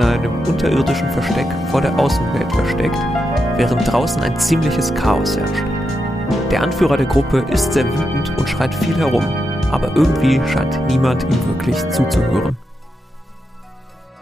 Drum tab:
HH |xxxxxx|xxxxxx|xxxxxx|xxxxxx|
SD |---o--|---o--|---o--|---o--|
BD |o----o|o-o---|o----o|o----o|

HH |xxxxxx|
SD |---o--|
BD |o----o|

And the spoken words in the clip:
einem unterirdischen Versteck vor der Außenwelt versteckt, während draußen ein ziemliches Chaos herrscht. Der Anführer der Gruppe ist sehr wütend und schreit viel herum, aber irgendwie scheint niemand ihm wirklich zuzuhören.